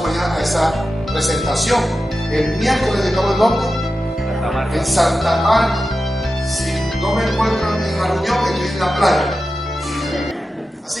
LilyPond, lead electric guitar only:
\new Staff \with { instrumentName = "Lead electric guitar" } { \time 6/8 \key a \minor \tempo 4. = 58 r4. e''4 r8 | a''8. g''16 a''8 e''4 r8 | r4. e''8. f''16 g''8 | a''8. b''16 c'''8 a''4 r8 |
a''8. g''16 f''8 e''8. d''16 f''8 | }